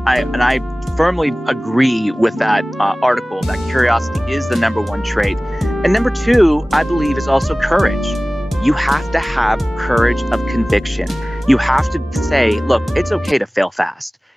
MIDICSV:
0, 0, Header, 1, 6, 480
1, 0, Start_track
1, 0, Tempo, 727273
1, 822, Time_signature, 6, 3, 24, 8
1, 8787, End_track
2, 0, Start_track
2, 0, Title_t, "Flugelhorn"
2, 0, Program_c, 0, 56
2, 0, Note_on_c, 0, 65, 70
2, 1549, Note_off_c, 0, 65, 0
2, 1563, Note_on_c, 0, 69, 79
2, 1798, Note_on_c, 0, 73, 80
2, 1808, Note_off_c, 0, 69, 0
2, 2030, Note_off_c, 0, 73, 0
2, 2042, Note_on_c, 0, 71, 73
2, 2256, Note_off_c, 0, 71, 0
2, 2276, Note_on_c, 0, 69, 92
2, 2519, Note_on_c, 0, 72, 88
2, 2529, Note_off_c, 0, 69, 0
2, 2761, Note_on_c, 0, 74, 100
2, 2770, Note_off_c, 0, 72, 0
2, 3003, Note_on_c, 0, 72, 101
2, 3013, Note_off_c, 0, 74, 0
2, 3233, Note_off_c, 0, 72, 0
2, 3244, Note_on_c, 0, 70, 93
2, 3431, Note_on_c, 0, 68, 65
2, 3441, Note_off_c, 0, 70, 0
2, 3480, Note_on_c, 0, 69, 90
2, 3490, Note_off_c, 0, 68, 0
2, 3718, Note_on_c, 0, 67, 97
2, 3728, Note_off_c, 0, 69, 0
2, 4250, Note_off_c, 0, 67, 0
2, 4435, Note_on_c, 0, 72, 103
2, 4915, Note_on_c, 0, 75, 101
2, 4925, Note_off_c, 0, 72, 0
2, 5148, Note_off_c, 0, 75, 0
2, 5153, Note_on_c, 0, 74, 116
2, 5601, Note_off_c, 0, 74, 0
2, 5634, Note_on_c, 0, 72, 96
2, 5876, Note_on_c, 0, 70, 109
2, 5886, Note_off_c, 0, 72, 0
2, 6354, Note_on_c, 0, 69, 94
2, 6364, Note_off_c, 0, 70, 0
2, 6588, Note_off_c, 0, 69, 0
2, 6595, Note_on_c, 0, 72, 109
2, 7102, Note_off_c, 0, 72, 0
2, 7311, Note_on_c, 0, 70, 98
2, 7555, Note_on_c, 0, 74, 95
2, 7565, Note_off_c, 0, 70, 0
2, 7788, Note_off_c, 0, 74, 0
2, 7793, Note_on_c, 0, 72, 87
2, 7899, Note_off_c, 0, 72, 0
2, 8031, Note_on_c, 0, 70, 90
2, 8274, Note_on_c, 0, 72, 83
2, 8284, Note_off_c, 0, 70, 0
2, 8517, Note_on_c, 0, 74, 92
2, 8527, Note_off_c, 0, 72, 0
2, 8750, Note_off_c, 0, 74, 0
2, 8759, Note_on_c, 0, 72, 101
2, 8787, Note_off_c, 0, 72, 0
2, 8787, End_track
3, 0, Start_track
3, 0, Title_t, "FM electric piano"
3, 0, Program_c, 1, 5
3, 0, Control_c, 1, 64, 127
3, 0, Note_on_c, 1, 53, 57
3, 0, Note_on_c, 1, 58, 49
3, 0, Note_on_c, 1, 60, 49
3, 0, Note_on_c, 1, 62, 48
3, 0, Note_on_c, 1, 67, 61
3, 90, Note_off_c, 1, 53, 0
3, 97, Note_off_c, 1, 58, 0
3, 98, Note_on_c, 1, 53, 61
3, 104, Note_off_c, 1, 60, 0
3, 104, Note_on_c, 1, 58, 55
3, 110, Control_c, 1, 64, 0
3, 111, Note_off_c, 1, 62, 0
3, 112, Note_on_c, 1, 60, 56
3, 114, Note_off_c, 1, 67, 0
3, 118, Note_on_c, 1, 62, 60
3, 126, Note_on_c, 1, 69, 65
3, 240, Control_c, 1, 64, 127
3, 819, Note_off_c, 1, 58, 0
3, 820, Note_off_c, 1, 53, 0
3, 821, Note_on_c, 1, 51, 61
3, 825, Note_off_c, 1, 60, 0
3, 827, Note_on_c, 1, 58, 56
3, 830, Note_off_c, 1, 62, 0
3, 831, Control_c, 1, 64, 0
3, 833, Note_on_c, 1, 60, 60
3, 834, Note_off_c, 1, 69, 0
3, 841, Note_on_c, 1, 62, 60
3, 846, Note_on_c, 1, 67, 70
3, 942, Control_c, 1, 64, 127
3, 1539, Note_on_c, 1, 50, 47
3, 1541, Note_off_c, 1, 51, 0
3, 1544, Note_off_c, 1, 58, 0
3, 1544, Note_on_c, 1, 57, 57
3, 1548, Note_off_c, 1, 60, 0
3, 1550, Control_c, 1, 64, 0
3, 1551, Note_off_c, 1, 62, 0
3, 1552, Note_on_c, 1, 59, 53
3, 1554, Note_off_c, 1, 67, 0
3, 1558, Note_on_c, 1, 61, 54
3, 1564, Note_on_c, 1, 66, 67
3, 1581, Note_on_c, 1, 51, 60
3, 1583, Note_off_c, 1, 50, 0
3, 1675, Control_c, 1, 64, 127
3, 2247, Note_on_c, 1, 53, 61
3, 2253, Note_off_c, 1, 57, 0
3, 2260, Note_on_c, 1, 57, 54
3, 2267, Note_off_c, 1, 59, 0
3, 2270, Note_off_c, 1, 61, 0
3, 2271, Control_c, 1, 64, 0
3, 2273, Note_off_c, 1, 66, 0
3, 2273, Note_on_c, 1, 58, 57
3, 2282, Note_off_c, 1, 51, 0
3, 2285, Note_on_c, 1, 62, 56
3, 2299, Note_on_c, 1, 67, 69
3, 2399, Control_c, 1, 64, 127
3, 3668, Note_off_c, 1, 53, 0
3, 3675, Note_off_c, 1, 57, 0
3, 3681, Note_off_c, 1, 58, 0
3, 3687, Note_off_c, 1, 62, 0
3, 3694, Note_off_c, 1, 67, 0
3, 3702, Note_on_c, 1, 55, 64
3, 3707, Note_on_c, 1, 57, 59
3, 3709, Control_c, 1, 64, 0
3, 3713, Note_on_c, 1, 58, 48
3, 3720, Note_on_c, 1, 63, 59
3, 3727, Note_on_c, 1, 67, 71
3, 3751, Note_off_c, 1, 58, 0
3, 3757, Note_on_c, 1, 60, 57
3, 3816, Control_c, 1, 64, 127
3, 4416, Note_off_c, 1, 60, 0
3, 4418, Note_on_c, 1, 54, 61
3, 4422, Note_off_c, 1, 55, 0
3, 4424, Note_off_c, 1, 57, 0
3, 4424, Note_on_c, 1, 60, 55
3, 4430, Control_c, 1, 64, 0
3, 4430, Note_on_c, 1, 66, 57
3, 4431, Note_off_c, 1, 63, 0
3, 4434, Note_off_c, 1, 67, 0
3, 4438, Note_on_c, 1, 63, 61
3, 4444, Note_on_c, 1, 68, 70
3, 4529, Control_c, 1, 64, 127
3, 5128, Note_on_c, 1, 55, 64
3, 5140, Note_off_c, 1, 54, 0
3, 5141, Note_on_c, 1, 58, 64
3, 5143, Note_off_c, 1, 60, 0
3, 5146, Note_off_c, 1, 66, 0
3, 5150, Note_off_c, 1, 63, 0
3, 5150, Control_c, 1, 64, 0
3, 5153, Note_off_c, 1, 68, 0
3, 5155, Note_on_c, 1, 62, 61
3, 5167, Note_on_c, 1, 65, 63
3, 5180, Note_on_c, 1, 81, 74
3, 5259, Control_c, 1, 64, 127
3, 6549, Note_off_c, 1, 55, 0
3, 6555, Note_off_c, 1, 58, 0
3, 6562, Note_off_c, 1, 62, 0
3, 6566, Note_on_c, 1, 58, 64
3, 6568, Note_off_c, 1, 65, 0
3, 6575, Note_off_c, 1, 81, 0
3, 6580, Note_on_c, 1, 60, 59
3, 6590, Control_c, 1, 64, 0
3, 6591, Note_on_c, 1, 62, 56
3, 6605, Note_on_c, 1, 65, 59
3, 6619, Note_on_c, 1, 67, 58
3, 6643, Note_off_c, 1, 67, 0
3, 6662, Note_on_c, 1, 68, 71
3, 6717, Control_c, 1, 64, 127
3, 7988, Note_off_c, 1, 58, 0
3, 7995, Note_off_c, 1, 60, 0
3, 8000, Note_off_c, 1, 62, 0
3, 8006, Note_on_c, 1, 58, 65
3, 8007, Note_off_c, 1, 65, 0
3, 8017, Note_on_c, 1, 62, 60
3, 8030, Control_c, 1, 64, 0
3, 8031, Note_on_c, 1, 63, 61
3, 8036, Note_off_c, 1, 68, 0
3, 8044, Note_on_c, 1, 65, 60
3, 8058, Note_on_c, 1, 67, 72
3, 8164, Control_c, 1, 64, 127
3, 8787, Note_off_c, 1, 58, 0
3, 8787, Note_off_c, 1, 62, 0
3, 8787, Note_off_c, 1, 63, 0
3, 8787, Note_off_c, 1, 65, 0
3, 8787, Note_off_c, 1, 67, 0
3, 8787, End_track
4, 0, Start_track
4, 0, Title_t, "Tonewheel organ"
4, 0, Program_c, 2, 16
4, 2264, Note_on_c, 2, 62, 56
4, 2264, Note_on_c, 2, 69, 54
4, 2265, Note_on_c, 2, 51, 59
4, 2265, Note_on_c, 2, 65, 68
4, 2267, Note_on_c, 2, 55, 56
4, 3689, Note_off_c, 2, 62, 0
4, 3689, Note_off_c, 2, 65, 0
4, 3702, Note_on_c, 2, 67, 68
4, 3703, Note_on_c, 2, 60, 56
4, 4401, Note_off_c, 2, 69, 0
4, 4403, Note_off_c, 2, 55, 0
4, 4415, Note_off_c, 2, 60, 0
4, 4415, Note_off_c, 2, 67, 0
4, 4423, Note_on_c, 2, 63, 59
4, 4423, Note_on_c, 2, 66, 74
4, 4426, Note_on_c, 2, 60, 57
4, 4427, Note_on_c, 2, 56, 61
4, 5117, Note_off_c, 2, 51, 0
4, 5135, Note_off_c, 2, 63, 0
4, 5136, Note_off_c, 2, 66, 0
4, 5137, Note_off_c, 2, 56, 0
4, 5137, Note_off_c, 2, 60, 0
4, 5144, Note_on_c, 2, 50, 64
4, 5146, Note_on_c, 2, 53, 58
4, 5146, Note_on_c, 2, 58, 60
4, 5147, Note_on_c, 2, 55, 61
4, 5149, Note_on_c, 2, 65, 72
4, 6569, Note_off_c, 2, 50, 0
4, 6570, Note_off_c, 2, 53, 0
4, 6570, Note_off_c, 2, 55, 0
4, 6584, Note_on_c, 2, 56, 61
4, 6585, Note_on_c, 2, 50, 65
4, 6585, Note_on_c, 2, 53, 56
4, 7999, Note_off_c, 2, 65, 0
4, 8009, Note_off_c, 2, 50, 0
4, 8009, Note_off_c, 2, 53, 0
4, 8009, Note_off_c, 2, 56, 0
4, 8024, Note_on_c, 2, 51, 66
4, 8025, Note_on_c, 2, 74, 54
4, 8026, Note_on_c, 2, 55, 56
4, 8028, Note_on_c, 2, 67, 70
4, 8787, Note_off_c, 2, 51, 0
4, 8787, Note_off_c, 2, 55, 0
4, 8787, Note_off_c, 2, 58, 0
4, 8787, Note_off_c, 2, 67, 0
4, 8787, Note_off_c, 2, 74, 0
4, 8787, End_track
5, 0, Start_track
5, 0, Title_t, "Analog synth bass"
5, 0, Program_c, 3, 38
5, 0, Note_on_c, 3, 36, 82
5, 79, Note_off_c, 3, 36, 0
5, 111, Note_on_c, 3, 31, 94
5, 560, Note_off_c, 3, 31, 0
5, 581, Note_on_c, 3, 34, 78
5, 798, Note_off_c, 3, 34, 0
5, 2267, Note_on_c, 3, 39, 104
5, 2718, Note_off_c, 3, 39, 0
5, 2745, Note_on_c, 3, 41, 87
5, 3232, Note_on_c, 3, 34, 105
5, 3242, Note_off_c, 3, 41, 0
5, 3444, Note_off_c, 3, 34, 0
5, 3464, Note_on_c, 3, 31, 89
5, 3679, Note_off_c, 3, 31, 0
5, 3709, Note_on_c, 3, 33, 116
5, 4159, Note_off_c, 3, 33, 0
5, 4185, Note_on_c, 3, 31, 92
5, 4400, Note_off_c, 3, 31, 0
5, 4430, Note_on_c, 3, 32, 104
5, 4643, Note_off_c, 3, 32, 0
5, 4671, Note_on_c, 3, 36, 92
5, 4883, Note_off_c, 3, 36, 0
5, 4903, Note_on_c, 3, 29, 88
5, 5118, Note_off_c, 3, 29, 0
5, 5148, Note_on_c, 3, 31, 114
5, 5599, Note_off_c, 3, 31, 0
5, 5625, Note_on_c, 3, 33, 91
5, 6077, Note_off_c, 3, 33, 0
5, 6114, Note_on_c, 3, 29, 92
5, 6343, Note_on_c, 3, 33, 88
5, 6352, Note_off_c, 3, 29, 0
5, 6558, Note_off_c, 3, 33, 0
5, 6588, Note_on_c, 3, 34, 112
5, 7039, Note_off_c, 3, 34, 0
5, 7065, Note_on_c, 3, 32, 92
5, 7552, Note_on_c, 3, 34, 97
5, 7562, Note_off_c, 3, 32, 0
5, 7763, Note_off_c, 3, 34, 0
5, 7785, Note_on_c, 3, 38, 83
5, 8000, Note_off_c, 3, 38, 0
5, 8028, Note_on_c, 3, 39, 108
5, 8479, Note_off_c, 3, 39, 0
5, 8505, Note_on_c, 3, 41, 89
5, 8787, Note_off_c, 3, 41, 0
5, 8787, End_track
6, 0, Start_track
6, 0, Title_t, "Drums"
6, 103, Note_on_c, 9, 42, 55
6, 122, Note_on_c, 9, 37, 95
6, 169, Note_off_c, 9, 42, 0
6, 188, Note_off_c, 9, 37, 0
6, 333, Note_on_c, 9, 42, 47
6, 399, Note_off_c, 9, 42, 0
6, 574, Note_on_c, 9, 42, 56
6, 578, Note_on_c, 9, 36, 65
6, 640, Note_off_c, 9, 42, 0
6, 644, Note_off_c, 9, 36, 0
6, 2262, Note_on_c, 9, 49, 99
6, 2263, Note_on_c, 9, 36, 105
6, 2263, Note_on_c, 9, 42, 78
6, 2328, Note_off_c, 9, 49, 0
6, 2329, Note_off_c, 9, 36, 0
6, 2329, Note_off_c, 9, 42, 0
6, 2501, Note_on_c, 9, 42, 53
6, 2567, Note_off_c, 9, 42, 0
6, 2740, Note_on_c, 9, 36, 91
6, 2740, Note_on_c, 9, 42, 77
6, 2806, Note_off_c, 9, 36, 0
6, 2806, Note_off_c, 9, 42, 0
6, 2986, Note_on_c, 9, 42, 69
6, 3005, Note_on_c, 9, 38, 110
6, 3052, Note_off_c, 9, 42, 0
6, 3071, Note_off_c, 9, 38, 0
6, 3214, Note_on_c, 9, 42, 52
6, 3280, Note_off_c, 9, 42, 0
6, 3454, Note_on_c, 9, 42, 65
6, 3459, Note_on_c, 9, 36, 85
6, 3520, Note_off_c, 9, 42, 0
6, 3525, Note_off_c, 9, 36, 0
6, 3703, Note_on_c, 9, 42, 79
6, 3704, Note_on_c, 9, 36, 110
6, 3769, Note_off_c, 9, 42, 0
6, 3770, Note_off_c, 9, 36, 0
6, 3940, Note_on_c, 9, 42, 51
6, 4006, Note_off_c, 9, 42, 0
6, 4181, Note_on_c, 9, 36, 102
6, 4182, Note_on_c, 9, 42, 81
6, 4247, Note_off_c, 9, 36, 0
6, 4248, Note_off_c, 9, 42, 0
6, 4428, Note_on_c, 9, 42, 70
6, 4447, Note_on_c, 9, 38, 110
6, 4494, Note_off_c, 9, 42, 0
6, 4513, Note_off_c, 9, 38, 0
6, 4655, Note_on_c, 9, 42, 55
6, 4721, Note_off_c, 9, 42, 0
6, 4896, Note_on_c, 9, 42, 67
6, 4899, Note_on_c, 9, 36, 87
6, 4962, Note_off_c, 9, 42, 0
6, 4965, Note_off_c, 9, 36, 0
6, 5144, Note_on_c, 9, 36, 110
6, 5144, Note_on_c, 9, 42, 81
6, 5210, Note_off_c, 9, 36, 0
6, 5210, Note_off_c, 9, 42, 0
6, 5380, Note_on_c, 9, 42, 53
6, 5446, Note_off_c, 9, 42, 0
6, 5619, Note_on_c, 9, 42, 85
6, 5620, Note_on_c, 9, 36, 96
6, 5685, Note_off_c, 9, 42, 0
6, 5686, Note_off_c, 9, 36, 0
6, 5865, Note_on_c, 9, 42, 69
6, 5884, Note_on_c, 9, 38, 122
6, 5931, Note_off_c, 9, 42, 0
6, 5950, Note_off_c, 9, 38, 0
6, 6093, Note_on_c, 9, 42, 53
6, 6159, Note_off_c, 9, 42, 0
6, 6334, Note_on_c, 9, 42, 68
6, 6339, Note_on_c, 9, 36, 80
6, 6400, Note_off_c, 9, 42, 0
6, 6405, Note_off_c, 9, 36, 0
6, 6583, Note_on_c, 9, 36, 113
6, 6583, Note_on_c, 9, 42, 80
6, 6649, Note_off_c, 9, 36, 0
6, 6649, Note_off_c, 9, 42, 0
6, 6819, Note_on_c, 9, 42, 51
6, 6885, Note_off_c, 9, 42, 0
6, 7060, Note_on_c, 9, 36, 99
6, 7061, Note_on_c, 9, 42, 76
6, 7126, Note_off_c, 9, 36, 0
6, 7127, Note_off_c, 9, 42, 0
6, 7306, Note_on_c, 9, 42, 66
6, 7325, Note_on_c, 9, 38, 121
6, 7372, Note_off_c, 9, 42, 0
6, 7391, Note_off_c, 9, 38, 0
6, 7536, Note_on_c, 9, 42, 54
6, 7602, Note_off_c, 9, 42, 0
6, 7776, Note_on_c, 9, 42, 68
6, 7779, Note_on_c, 9, 36, 81
6, 7842, Note_off_c, 9, 42, 0
6, 7845, Note_off_c, 9, 36, 0
6, 8023, Note_on_c, 9, 42, 80
6, 8024, Note_on_c, 9, 36, 106
6, 8089, Note_off_c, 9, 42, 0
6, 8090, Note_off_c, 9, 36, 0
6, 8259, Note_on_c, 9, 42, 53
6, 8325, Note_off_c, 9, 42, 0
6, 8500, Note_on_c, 9, 42, 83
6, 8501, Note_on_c, 9, 36, 97
6, 8566, Note_off_c, 9, 42, 0
6, 8567, Note_off_c, 9, 36, 0
6, 8746, Note_on_c, 9, 42, 67
6, 8765, Note_on_c, 9, 38, 113
6, 8787, Note_off_c, 9, 38, 0
6, 8787, Note_off_c, 9, 42, 0
6, 8787, End_track
0, 0, End_of_file